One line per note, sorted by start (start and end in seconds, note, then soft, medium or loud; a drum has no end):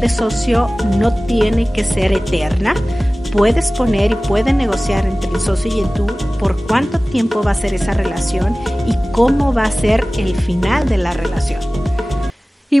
0.00 0.14 F1 loud
0.00 3.46 G#3 medium
0.00 3.46 C4 medium
0.00 3.46 F4 medium
0.00 3.46 C5 medium
0.05 0.17 C4 medium
0.05 0.57 F5 loud
0.05 kick loud
0.05 shekere medium
0.18 cross-stick medium
0.18 muted conga medium
0.18 shekere soft
0.30 0.75 G#1 medium
0.30 0.42 D#4 loud
0.30 low conga medium
0.30 shekere medium
0.43 shekere soft
0.54 0.66 G#4 medium
0.54 0.79 G#5 loud
0.54 kick loud
0.54 mid tom medium
0.54 muted conga soft
0.54 shekere medium
0.67 0.78 F4 medium
0.67 shekere soft
0.79 0.99 C2 loud
0.79 1.25 F5 loud
0.79 cross-stick medium
0.79 muted conga medium
0.79 high conga medium
0.79 shekere medium
0.92 1.03 F4 medium
0.92 mid tom loud
0.92 shekere soft
1.03 2.23 F1 loud
1.03 kick loud
1.03 muted conga soft
1.03 shekere medium
1.16 1.28 F4 medium
1.16 high conga medium
1.16 shekere soft
1.28 1.55 F5 loud
1.28 muted conga medium
1.28 shekere medium
1.41 1.47 F5 medium
1.41 cross-stick medium
1.41 mid tom medium
1.41 high conga loud
1.41 shekere soft
1.53 1.64 C4 medium
1.53 2.52 D#5 medium
1.53 kick loud
1.53 low conga loud
1.53 shekere medium
1.65 muted conga medium
1.65 shekere soft
1.77 1.89 D#4 loud
1.77 shekere medium
1.90 mid tom loud
1.90 muted conga soft
1.90 high conga loud
1.90 low conga loud
1.90 shekere soft
2.01 2.14 G#4 medium
2.01 kick loud
2.01 shekere medium
2.14 2.25 F4 medium
2.14 cross-stick loud
2.14 muted conga soft
2.14 shekere soft
2.26 2.77 G#1 medium
2.26 low conga loud
2.26 shekere medium
2.39 2.51 F4 medium
2.39 shekere soft
2.50 kick loud
2.50 muted conga soft
2.50 high conga medium
2.50 shekere medium
2.64 2.75 F4 medium
2.64 shekere soft
2.75 3.21 A#1 loud
2.75 cross-stick medium
2.75 mid tom loud
2.75 muted conga medium
2.75 high conga medium
2.75 low conga loud
2.75 shekere medium
2.88 2.95 F5 medium
2.88 high conga medium
2.88 shekere soft
3.00 3.12 C4 medium
3.00 kick loud
3.00 muted conga soft
3.00 shekere soft
3.13 shekere soft
3.25 3.95 F1 medium
3.25 3.37 D#4 loud
3.25 muted conga medium
3.25 shekere medium
3.38 cross-stick loud
3.38 shekere soft
3.49 7.39 F#3 medium
3.49 7.39 A#3 medium
3.49 7.39 D#4 medium
3.49 3.61 G#4 medium
3.49 3.89 F5 loud
3.49 7.39 C#6 medium
3.49 kick loud
3.49 low conga loud
3.49 shekere medium
3.62 3.73 F4 medium
3.62 muted conga soft
3.62 shekere soft
3.75 shekere medium
3.86 3.98 F4 medium
3.86 4.01 D#5 medium
3.86 muted conga soft
3.86 high conga loud
3.86 low conga loud
3.86 shekere soft
3.99 4.50 F5 loud
3.99 kick loud
3.99 shekere medium
4.12 4.23 F4 medium
4.12 cross-stick loud
4.12 muted conga soft
4.12 shekere soft
4.23 4.43 G#1 medium
4.23 low conga medium
4.23 shekere loud
4.36 4.43 F5 medium
4.36 shekere soft
4.48 4.68 G#1 medium
4.48 4.60 C4 medium
4.48 4.74 F#5 loud
4.48 kick loud
4.48 mid tom medium
4.48 muted conga soft
4.48 shekere medium
4.61 shekere soft
4.72 5.92 F1 loud
4.72 4.84 D#4 loud
4.72 5.21 F5 loud
4.72 cross-stick medium
4.72 muted conga soft
4.72 high conga loud
4.72 shekere loud
4.85 mid tom loud
4.85 shekere soft
4.97 5.09 G#4 medium
4.97 kick loud
4.97 muted conga soft
4.97 shekere soft
5.10 5.21 F4 medium
5.10 high conga medium
5.10 shekere soft
5.22 5.28 F5 loud
5.22 muted conga soft
5.22 shekere loud
5.34 5.46 F4 medium
5.34 cross-stick loud
5.34 mid tom medium
5.34 high conga loud
5.34 shekere soft
5.46 6.41 D#5 medium
5.46 kick loud
5.46 low conga loud
5.46 shekere soft
5.58 5.70 F4 medium
5.58 muted conga medium
5.58 shekere soft
5.70 shekere medium
5.84 5.90 F5 medium
5.84 mid tom medium
5.84 muted conga soft
5.84 high conga loud
5.84 low conga loud
5.84 shekere soft
5.95 6.07 C4 medium
5.95 kick loud
5.95 shekere medium
6.08 cross-stick medium
6.08 muted conga soft
6.08 shekere soft
6.19 6.66 G#1 medium
6.19 6.32 D#4 loud
6.19 low conga medium
6.19 shekere loud
6.33 shekere soft
6.45 6.56 G#4 medium
6.45 kick loud
6.45 muted conga soft
6.45 high conga medium
6.45 shekere medium
6.57 6.68 F4 medium
6.57 shekere soft
6.69 cross-stick medium
6.69 mid tom medium
6.69 muted conga medium
6.69 high conga loud
6.69 low conga loud
6.69 shekere loud
6.82 6.93 F4 medium
6.82 high conga loud
6.82 shekere soft
6.94 kick loud
6.94 muted conga soft
6.94 shekere medium
7.06 7.18 F4 medium
7.06 mid tom medium
7.06 shekere soft
7.18 muted conga soft
7.18 shekere medium
7.31 7.38 F5 medium
7.31 cross-stick loud
7.31 shekere soft
7.42 8.01 F1 loud
7.42 11.33 G#3 medium
7.42 11.33 C4 medium
7.42 11.33 F4 medium
7.42 9.38 C5 medium
7.42 7.82 F5 loud
7.42 kick loud
7.42 low conga medium
7.42 shekere medium
7.56 7.67 F4 medium
7.56 muted conga medium
7.56 shekere soft
7.67 shekere medium
7.80 7.91 C4 loud
7.80 7.94 D#5 medium
7.80 muted conga soft
7.80 high conga loud
7.80 low conga loud
7.80 shekere soft
7.92 8.04 C4 medium
7.92 8.43 F5 loud
7.92 kick loud
7.92 shekere medium
8.05 cross-stick medium
8.05 muted conga soft
8.05 shekere soft
8.16 8.62 G#1 medium
8.16 8.28 D#4 loud
8.16 low conga medium
8.16 shekere medium
8.30 shekere soft
8.41 8.53 G#4 medium
8.41 8.68 G#5 loud
8.41 kick loud
8.41 mid tom medium
8.41 muted conga soft
8.41 shekere soft
8.54 8.65 F4 medium
8.54 shekere soft
8.66 8.86 C2 loud
8.66 9.15 F5 loud
8.66 cross-stick medium
8.66 muted conga medium
8.66 high conga medium
8.66 shekere medium
8.79 8.90 F4 medium
8.79 mid tom medium
8.79 shekere soft
8.91 10.10 F1 loud
8.91 kick loud
8.91 muted conga soft
8.91 shekere medium
9.03 9.15 F4 medium
9.03 high conga loud
9.03 shekere soft
9.15 9.42 F5 loud
9.15 muted conga soft
9.15 shekere medium
9.28 9.39 C4 loud
9.28 cross-stick medium
9.28 mid tom medium
9.28 high conga loud
9.28 shekere soft
9.40 9.51 C4 medium
9.40 11.35 A#4 medium
9.40 10.38 D#5 medium
9.40 kick loud
9.40 low conga loud
9.40 shekere soft
9.52 muted conga medium
9.52 shekere soft
9.64 9.76 D#4 loud
9.64 shekere medium
9.77 mid tom medium
9.77 muted conga soft
9.77 high conga loud
9.77 low conga loud
9.77 shekere soft
9.89 10.01 G#4 medium
9.89 kick loud
9.89 shekere medium
10.02 10.12 F4 medium
10.02 cross-stick medium
10.02 muted conga medium
10.02 shekere soft
10.13 10.64 G#1 loud
10.13 low conga medium
10.13 shekere medium
10.26 10.38 F4 medium
10.26 shekere soft
10.38 kick loud
10.38 muted conga soft
10.38 high conga medium
10.38 shekere soft
10.50 10.62 F4 medium
10.50 shekere soft
10.62 11.08 A#1 loud
10.62 cross-stick medium
10.62 mid tom medium
10.62 muted conga medium
10.62 high conga medium
10.62 low conga loud
10.62 shekere medium
10.75 10.86 C4 loud
10.75 high conga medium
10.75 shekere soft
10.87 10.99 C4 medium
10.87 kick loud
10.87 muted conga soft
10.87 shekere medium
11.00 shekere soft
11.11 11.82 F1 medium
11.11 11.24 D#4 loud
11.11 muted conga medium
11.11 shekere medium
11.25 cross-stick medium
11.25 shekere soft
11.36 12.30 F#3 medium
11.36 12.30 A#3 medium
11.36 12.30 D#4 medium
11.36 11.48 G#4 medium
11.36 11.76 F5 loud
11.36 12.30 C#6 medium
11.36 kick loud
11.36 low conga loud
11.36 shekere soft
11.49 11.60 F4 medium
11.49 muted conga medium
11.49 shekere soft
11.61 shekere medium
11.74 11.85 F4 medium
11.74 11.88 D#5 medium
11.74 muted conga soft
11.74 high conga loud
11.74 low conga loud
11.74 shekere soft
11.86 12.30 F5 loud
11.86 kick loud
11.86 shekere soft
11.98 12.10 F4 medium
11.98 cross-stick medium
11.98 muted conga soft
11.98 shekere soft
12.09 12.30 G#1 medium
12.09 low conga medium
12.09 shekere medium
12.23 12.30 C4 loud
12.23 shekere soft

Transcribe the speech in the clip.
de socio no tiene que ser eterna, puedes poner y puedes negociar entre el socio y tú por cuánto tiempo va a ser esa relación y cómo va a ser el final de la relación. Y